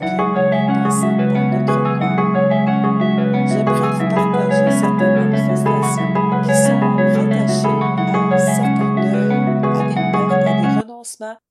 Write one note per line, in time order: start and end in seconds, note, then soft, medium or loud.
0.02 0.24 F#3 medium
0.02 0.24 E4 medium
0.02 0.24 F#5 medium
0.18 0.40 G#3 medium
0.18 0.40 G#4 medium
0.18 0.40 C#6 medium
0.35 0.57 C#3 medium
0.35 0.57 C#5 medium
0.35 0.57 F#5 medium
0.52 0.73 G#3 medium
0.52 0.69 E5 loud
0.52 0.74 G#5 medium
0.68 0.90 C#4 medium
0.68 0.90 F#5 medium
0.85 1.07 F#3 medium
0.85 1.07 G#4 medium
0.85 1.07 C#6 medium
1.02 1.23 G#3 medium
1.02 1.23 F#4 medium
1.02 1.24 E5 medium
1.18 1.40 C#3 medium
1.18 1.40 B4 medium
1.35 1.56 B3 medium
1.35 1.56 C#4 medium
1.35 1.56 F#5 medium
1.52 1.73 F#4 medium
1.52 1.73 E5 medium
1.68 1.89 E3 medium
1.68 1.89 G#4 medium
1.68 1.90 B4 medium
1.68 1.90 C#6 medium
1.85 2.00 F#3 medium
1.85 2.01 G#5 medium
1.85 2.06 E6 medium
2.01 2.23 F#3 medium
2.01 2.23 E4 medium
2.01 2.23 F#5 medium
2.17 2.39 G#3 medium
2.17 2.39 G#4 medium
2.17 2.39 C#6 medium
2.34 2.56 C#3 medium
2.34 2.56 C#5 medium
2.34 2.56 F#5 medium
2.51 2.72 G#3 medium
2.51 2.68 E5 medium
2.51 2.73 G#5 medium
2.67 2.89 C#4 medium
2.67 2.89 F#5 medium
2.84 3.05 F#3 medium
2.84 3.05 G#4 medium
2.84 3.06 C#6 medium
3.00 3.22 G#3 medium
3.00 3.22 F#4 medium
3.00 3.22 E5 medium
3.17 3.39 C#3 medium
3.17 3.39 B4 medium
3.33 3.55 B3 medium
3.33 3.55 C#4 medium
3.33 3.55 F#5 medium
3.50 3.72 F#4 medium
3.50 3.72 E5 medium
3.67 3.88 E3 medium
3.67 3.88 G#4 loud
3.67 3.89 B4 medium
3.67 3.88 C#6 medium
3.83 3.98 F#3 medium
3.83 4.00 G#5 medium
3.83 4.05 E6 medium
4.00 4.21 F#3 medium
4.00 4.22 E4 medium
4.00 4.22 E5 medium
4.16 4.38 G#3 medium
4.16 4.38 G#4 medium
4.16 4.38 B5 medium
4.33 4.55 C#3 medium
4.33 4.55 B4 medium
4.33 4.50 B4 medium
4.33 4.55 F#5 medium
4.49 4.71 G#3 medium
4.49 4.72 C#5 medium
4.49 4.71 G#5 medium
4.66 4.88 B3 medium
4.66 4.88 C#4 medium
4.66 4.88 E5 medium
4.82 5.04 F#3 medium
4.82 5.04 G#4 medium
4.82 5.05 B5 medium
4.98 5.21 G#3 medium
4.98 5.21 F#4 medium
4.98 5.21 C#5 medium
5.15 5.37 C#3 medium
5.15 5.38 A4 medium
5.32 5.54 A3 medium
5.32 5.54 C#4 medium
5.32 5.54 E5 medium
5.49 5.71 F#4 medium
5.49 5.71 E5 medium
5.65 5.87 E3 medium
5.65 5.87 G#4 medium
5.65 5.87 A4 medium
5.65 5.87 B5 medium
5.82 5.98 F#3 medium
5.82 5.97 F#5 medium
5.82 6.04 C#6 medium
5.98 6.20 F#3 medium
5.98 6.21 E4 medium
5.98 6.20 E5 medium
6.15 6.37 G#3 medium
6.15 6.37 G#4 medium
6.15 6.37 B5 medium
6.32 6.54 C#3 medium
6.32 6.48 B4 medium
6.32 6.54 B4 medium
6.32 6.53 F#5 medium
6.49 6.70 G#3 medium
6.49 6.70 C#5 loud
6.49 6.70 G#5 medium
6.65 6.87 B3 medium
6.65 6.87 C#4 medium
6.65 6.87 E5 medium
6.82 7.03 F#3 medium
6.82 7.03 G#4 medium
6.82 7.03 B5 medium
6.98 7.20 G#3 medium
6.98 7.20 F#4 medium
6.98 7.20 C#5 medium
7.15 7.37 C#3 medium
7.15 7.36 A4 medium
7.31 7.53 A3 medium
7.31 7.53 C#4 medium
7.31 7.53 E5 medium
7.48 7.70 F#4 medium
7.48 7.70 E5 medium
7.64 7.86 E3 medium
7.64 7.86 G#4 medium
7.64 7.86 A4 medium
7.64 7.86 B5 medium
7.81 7.97 F#3 medium
7.81 7.96 F#5 medium
7.81 8.03 C#6 medium
7.98 8.19 F#3 medium
7.98 8.19 E4 medium
7.98 8.19 F#5 medium
8.14 8.36 G#3 medium
8.14 8.36 G#4 loud
8.14 8.36 C#6 medium
8.31 8.53 C#3 medium
8.31 8.52 C#5 medium
8.31 8.53 C#5 medium
8.31 8.53 F#5 medium
8.47 8.69 G#3 medium
8.47 8.63 E5 medium
8.47 8.69 G#5 medium
8.63 8.86 C#4 medium
8.63 8.85 F#5 medium
8.81 9.02 G#4 medium
8.81 9.02 C#6 medium
8.97 9.19 G#3 medium
8.97 9.19 F#4 medium
8.97 9.19 E5 medium
9.14 9.35 C#3 medium
9.14 9.35 B4 medium
9.30 9.52 B3 medium
9.30 9.52 C#4 medium
9.30 9.52 F#5 medium
9.47 9.68 F#4 medium
9.47 9.69 E5 medium
9.63 9.85 E3 medium
9.63 9.85 G#4 medium
9.63 9.85 B4 medium
9.63 9.85 C#6 medium
9.80 9.95 F#3 medium
9.80 9.96 G#5 medium
9.96 10.18 F#3 medium
9.96 10.18 E4 medium
9.96 10.18 F#5 medium
10.13 10.35 G#3 medium
10.13 10.35 G#4 medium
10.13 10.35 C#6 medium
10.29 10.51 C#3 medium
10.29 10.52 C#5 medium
10.29 10.52 F#5 medium
10.46 10.68 G#3 medium
10.46 10.63 E5 loud
10.46 10.68 G#5 medium
10.63 10.81 C#4 medium
10.63 10.81 F#5 medium